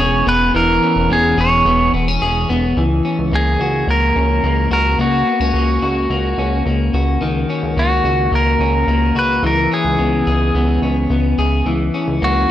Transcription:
Already playing: E3 B3 C#4 C#5
0.00 E1 G#4
0.27 E1 B3 B4
0.55 E1 E3 A#4
0.83 C#4
0.96 E1
1.10 E1 B3 G#4
1.37 E1 G#4 C#5
1.65 E1 B3
1.93 E1 B3
2.08 C#4
2.21 E1 G#4
2.49 E1 B3
2.77 C#2 E3
3.05 C#4
3.19 C#2
3.32 C#2 A#3 G#4
3.60 C#2 F#4
3.87 C#2 A#3 A#4
4.16 C#2 C#4
4.43 C#2 A#3
4.71 C#2 F#4 A#4
4.98 C#2 A#3 F#4
5.27 B3
5.40 C#2 C#4
5.54 C#2 A#3
5.82 C#2 F#4
6.10 C#2 A#3
6.38 C#2 C#4
6.65 C#2 A#3
6.94 C#2 F#4
7.21 C#2 D#3
7.50 C#4
7.63 C#2
7.77 C#2 A#3 F#4
8.04 C#2 F#4
8.32 C#2 A#3 A#4
8.59 C#2 C#4
8.87 C#2 A#3
9.15 C#2 F#4 B4
9.42 C#2 E3 A#4
9.72 C#4 G#4
9.85 C#2
9.99 C#2 B3
10.27 C#2 G#4
10.54 C#2 B3
10.82 C#2 C#4
11.10 C#2 B3
11.38 C#2 G#4
11.66 C#2 E3
11.94 C#4
12.08 C#2
12.22 C#2 A#3 F#4

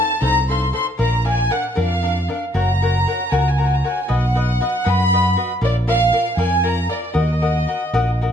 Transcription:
Already playing: D#4 A4 C5 F5 A5
0.21 C2 D#4 A4 C5 F5 A#5
0.49 D#4 A4 C5 F5 C6
0.73 D#4 A4 C5 F5 C6
0.98 A#1 D4 A#4 D5 F5 A#5
1.24 D4 A#4 D5 F5 G#5
1.50 D4 A#4 D5 F5 F#5
1.69 F#5
1.75 F2 D4 A#4 D5 F5
1.80 F5
2.03 D4 A#4 D5 F5
2.28 D4 A#4 D5 F5
2.54 F#1 F#4 A#4 C#5 F#5 A#5
2.82 F#4 A#4 C#5 F#5
3.07 F#4 A#4 C#5 F#5
3.32 C#2 F#4 A#4 C#5 F#5 G#5
3.40 A#5
3.49 G#5
3.58 F#4 A#4 C#5 F#5 A#5
3.66 G#5
3.75 A#5
3.84 F#4 A#4 C#5 F#5 G#5
4.03 G#5
4.08 B1 F#4 B4 D#5 F#5
4.35 F#4 B4 D#5 F#5
4.60 F#4 B4 D#5 F#5
4.85 F#2 F#4 B4 D#5 F#5 B5
5.13 F#4 B4 D#5 F#5
5.37 F#4 B4 D#5 F#5
5.61 A#1 F4 A#4 D5 F5
5.87 F4 A#4 D5 F5
6.13 F4 A#4 D5 F5
6.37 F2 F4 A#4 D5 F5 G#5
6.64 F4 A#4 D5 F5 A#5
6.89 F4 A#4 D5 F5
7.14 D#2 F#4 A#4 D#5 F#5
7.41 F#4 A#4 D#5 F#5
7.67 F#4 A#4 D#5 F#5
7.93 A#1 F#4 A#4 D#5 F#5
8.21 F#4 A#4 D#5 F#5

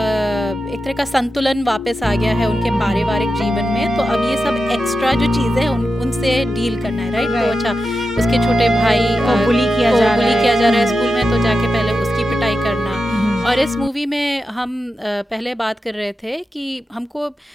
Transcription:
Already playing: A#1 F4 A#4
0.29 C#4
0.64 G#4
1.34 C#4
1.69 F4
2.02 A#1 A#3 F4 A#4
2.38 A#5
2.71 G4 A#4
3.06 C#4
3.41 G#3 F5
3.75 A#3
4.09 A#4 D#5 D#6
4.44 A#3
4.78 F4 C#5
5.12 A#1 A#3 A#4
5.80 F4 A#4
6.14 C#4
6.48 G#4
6.82 A#3 G#4
7.16 A#4 F6
7.50 A#3
7.84 F4 A#4
8.17 A#1 A#3 G#4 F5
8.85 A#4
9.19 C#4 C#5
9.53 G#4 D#5
9.86 A#3
10.02 F5
10.20 A#4 F5
10.54 A#3
10.88 F4 D#5
11.22 A#1 A#3 C#5
11.91 A#4
12.25 C#4
12.57 G#4 D#6
12.93 A#3 A#4
13.28 A#4
13.63 A#3

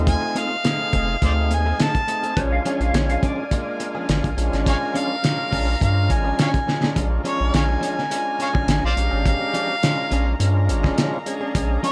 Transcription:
Already playing: D#2 A3 C4 D#4 F4 D#5
0.07 F5 G#5, kick, closed hi-hat
0.22 muted clean electric guitar stroke
0.35 A3 C4 D#4 G#4 F5, closed hi-hat
0.50 muted clean electric guitar stroke
0.64 A3 C4 D#4 G#4, snare, closed hi-hat
0.80 muted clean electric guitar stroke
0.93 F1 A3 C4 D#4 G#4, kick, closed hi-hat
1.08 muted clean electric guitar stroke
1.21 D2 A3 C4 D#4 G#4 C5 D5 F5, muted clean electric guitar stroke, kick, closed hi-hat
1.50 D#2 G#5, muted clean electric guitar stroke, closed hi-hat
1.66 A3 C4 D#4 G#4
1.79 A3 C4 D#4 G#4 A5, snare, closed hi-hat
1.95 muted clean electric guitar stroke, kick, closed hi-hat
2.07 A3 C4 D#4 G#4, muted clean electric guitar stroke, closed hi-hat
2.23 C4 D#4 G#4, closed hi-hat
2.37 A#1 F3 G#3 C#4 D4 F4 G#4 A#4 C#5 F5 G#5, kick, closed hi-hat
2.52 F5, muted clean electric guitar stroke
2.64 F3 G#3 C#4 D4 F4 G#4 C#5, closed hi-hat
2.80 A#1 F5, closed hi-hat
2.94 A#1 C#5, snare, closed hi-hat
3.10 F5, muted clean electric guitar stroke, closed hi-hat
3.22 F3 C#4 D4 G#4 D5, kick, closed hi-hat
3.38 muted clean electric guitar stroke
3.50 G#3 A#3 D4 F4, muted clean electric guitar stroke, kick, closed hi-hat
3.80 muted clean electric guitar stroke, closed hi-hat
3.95 F3 C#4 D4 G#4
4.08 G#1 F3 C#4 D4 G#4, snare, closed hi-hat
4.24 A#1, muted clean electric guitar stroke, kick, closed hi-hat
4.37 A#1 G#3 C#4 D4 F4, muted clean electric guitar stroke, closed hi-hat
4.52 G#1 C#4 D4 G#4, snare, closed hi-hat
4.66 C#5 F5 G#5 A#5, kick, closed hi-hat
4.81 muted clean electric guitar stroke
4.94 F3 C#4 D4 G#4 F5, closed hi-hat
5.10 muted clean electric guitar stroke
5.23 G#3 C#4 D4 F4, snare, closed hi-hat
5.39 muted clean electric guitar stroke
5.51 A#1 F3 C#4 D4 G#4, kick, open hi-hat
5.67 muted clean electric guitar stroke
5.80 G2 G#3 C#4 D4 F4 F5, muted clean electric guitar stroke, kick, closed hi-hat
6.09 G#1 G#5, muted clean electric guitar stroke, kick, closed hi-hat
6.24 F3 C#4 D4 G#4
6.37 F3 C#4 D4 G#4, snare, closed hi-hat
6.42 C#5 F5 G#5
6.54 muted clean electric guitar stroke, kick, closed hi-hat
6.67 G#3 C#4 D4 F4, muted clean electric guitar stroke, snare
6.82 C#4 D4 G#4, snare
6.95 A#1 F3 G#3 C#4 D4 F4 G#4 A#4 F5 A#5, kick, closed hi-hat
7.10 muted clean electric guitar stroke
7.24 F3 G#3 C#4 D4 F4 G#4, closed hi-hat
7.28 C#5
7.39 A#1, muted clean electric guitar stroke
7.54 A#1 C#5 F5 G#5, snare, closed hi-hat
7.68 muted clean electric guitar stroke
7.81 F3 C#4 D4 G#4, closed hi-hat
7.97 muted clean electric guitar stroke, snare
8.10 G#3 C#4 D4 F4, muted clean electric guitar stroke, closed hi-hat
8.39 C#5 F5 G#5, muted clean electric guitar stroke, closed hi-hat
8.54 F3 C#4 D4 G#4, kick
8.67 G#1 F3 C#4 D4 G#4, snare, closed hi-hat
8.71 G#5
8.83 A#1 C5 D5 F5, muted clean electric guitar stroke
8.96 A#1 G#3 C#4 D4 G4, muted clean electric guitar stroke, closed hi-hat
9.11 G#1 C#4 D4 G#4
9.26 F5, kick, closed hi-hat
9.41 muted clean electric guitar stroke
9.54 F3 C#4 D4 G#4, closed hi-hat
9.69 muted clean electric guitar stroke
9.82 G#3 C#4 D4 F4, snare, closed hi-hat
9.98 muted clean electric guitar stroke
10.11 A#1 F3 C#4 D4 G#4, closed hi-hat
10.26 muted clean electric guitar stroke
10.39 G2 G#3 C#4 D4 F4, muted clean electric guitar stroke, closed hi-hat
10.68 G#1, muted clean electric guitar stroke, closed hi-hat
10.83 F3 C#4 D4 G#4, kick, snare
10.97 F3 C#4 D4 G#4, snare, closed hi-hat
11.13 muted clean electric guitar stroke
11.26 G#3 C#4 D4 G#4, muted clean electric guitar stroke, closed hi-hat
11.41 C#4 D4 G#4
11.54 A#1 G#3 C#4 D4 G#4, kick, closed hi-hat
11.70 muted clean electric guitar stroke
11.83 F3 G#3 C#4 D4 F4 G#4 C#5, closed hi-hat

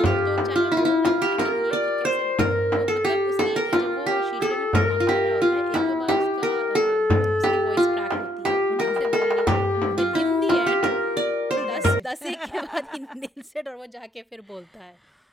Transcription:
Already playing: D4 F4 A4
0.04 G4, frame drum, darbuka dum
0.38 darbuka tek, frame drum
0.56 F4
0.71 E4
0.77 F4
0.85 E4, darbuka ka
1.05 F4, darbuka tek, frame drum
1.22 G4
1.38 A#4, darbuka tek, frame drum
1.45 A4
1.52 A#4, darbuka ka
1.71 D5, darbuka ka
2.05 C5, darbuka ka
2.39 A#4, frame drum, darbuka dum
2.72 darbuka tek, frame drum
2.88 A4
3.05 G4, darbuka ka
3.39 A4, darbuka tek, frame drum
3.56 A#4
3.73 F4, darbuka tek, frame drum
3.81 G4
3.87 F4, darbuka ka
4.06 G4, darbuka ka
4.40 A4, darbuka ka
4.73 A4 A#4, darbuka dum, frame drum
4.86 A#4
5.00 F4
5.07 G4, darbuka tek, frame drum
5.41 F4, darbuka ka
5.58 darbuka ka
5.74 E4, darbuka tek, frame drum
6.08 G4, darbuka tek, frame drum
6.26 darbuka ka
6.43 A#4, darbuka ka
6.75 A4, darbuka ka
7.10 darbuka dum, frame drum
7.44 G4, darbuka tek, frame drum
7.77 F4, darbuka ka
7.94 darbuka ka
8.11 darbuka tek, frame drum
8.45 G4, darbuka tek, frame drum
8.62 darbuka ka
8.79 A#4, darbuka tek
8.87 darbuka ka
8.96 darbuka tek
9.05 darbuka ka
9.13 A4, darbuka tek
9.22 darbuka ka
9.31 darbuka tek
9.38 darbuka ka
9.47 G4, darbuka dum, frame drum
9.82 frame drum
9.97 F4
10.14 E4
10.49 F4, darbuka tek, frame drum
10.64 G4
10.82 A#4, darbuka tek, frame drum
11.00 darbuka ka
11.17 D5, darbuka ka
11.51 C5, darbuka ka
11.57 D5
11.65 C5
11.83 A#4, frame drum, darbuka dum

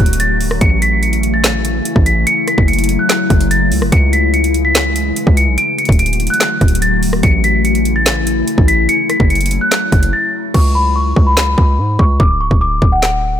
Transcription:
Already playing: D3 F#3 A3 F#4 F#6
0.00 D1
0.06 closed hi-hat
0.13 closed hi-hat
0.20 A6, closed hi-hat
0.41 C#1, open hi-hat
0.51 D1, cross-stick
0.61 A1 C#3 E3 E4 C#7, kick, closed hi-hat
0.82 B6, closed hi-hat
1.03 C#7, closed hi-hat
1.13 closed hi-hat
1.23 closed hi-hat
1.34 A6
1.44 snare, clap, closed hi-hat
1.65 closed hi-hat
1.85 closed hi-hat
1.96 A1, kick
2.06 B6, closed hi-hat
2.27 F#3 C#7, closed hi-hat
2.47 B6, cross-stick, closed hi-hat
2.58 F#1, kick
2.68 C#7, closed hi-hat
2.73 closed hi-hat
2.79 closed hi-hat
2.84 closed hi-hat
2.89 closed hi-hat
2.99 F#6
3.10 snare, clap, closed hi-hat
3.30 F#1, kick, closed hi-hat
3.41 closed hi-hat
3.51 A6, closed hi-hat
3.72 C#2, open hi-hat
3.82 F#1, cross-stick
3.92 C#2 C#3 E3 G#3 C#7, kick, closed hi-hat
4.13 B6, closed hi-hat
4.34 C#7, closed hi-hat
4.44 closed hi-hat
4.54 closed hi-hat
4.65 B6
4.75 snare, clap, closed hi-hat
4.96 closed hi-hat
5.16 closed hi-hat
5.27 C#2, kick
5.37 C#7, closed hi-hat
5.47 B1
5.58 D3 F#3 A3 F#4 D7, closed hi-hat
5.78 C#7, closed hi-hat
5.85 D1, kick, closed hi-hat
5.92 closed hi-hat
5.99 D7, closed hi-hat
6.06 closed hi-hat
6.13 closed hi-hat
6.20 closed hi-hat
6.27 F#6, closed hi-hat
6.34 closed hi-hat
6.41 snare, clap, closed hi-hat
6.61 D1, kick, closed hi-hat
6.68 closed hi-hat
6.75 closed hi-hat
6.82 A6, closed hi-hat
7.03 C#1, open hi-hat
7.13 D1, cross-stick
7.23 A1 C#3 E3 E4 C#7, kick, closed hi-hat
7.44 B6, closed hi-hat
7.65 C#7, closed hi-hat
7.75 closed hi-hat
7.85 closed hi-hat
7.96 A6
8.06 snare, clap, closed hi-hat
8.27 closed hi-hat
8.47 closed hi-hat
8.58 A1, kick
8.68 B6, closed hi-hat
8.89 F#3 A3 C#7, closed hi-hat
9.10 B6, cross-stick, closed hi-hat
9.20 F#1, kick
9.30 C#7, closed hi-hat
9.35 closed hi-hat
9.41 closed hi-hat
9.46 closed hi-hat
9.51 closed hi-hat
9.61 F#6
9.72 snare, clap, closed hi-hat
9.92 F#1, kick, closed hi-hat
10.03 closed hi-hat
10.13 A6
10.54 C#2 C#6, kick, crash
10.75 B5
10.96 C#6
11.16 C#2, kick
11.27 B5
11.37 snare, clap
11.58 C#2, kick
11.78 G#2
11.99 C#2 C#6, kick
12.20 D1 D6, kick
12.41 C#1 C#6
12.51 D1, kick
12.61 D6
12.82 D1, kick
12.92 F#5
13.03 snare, clap

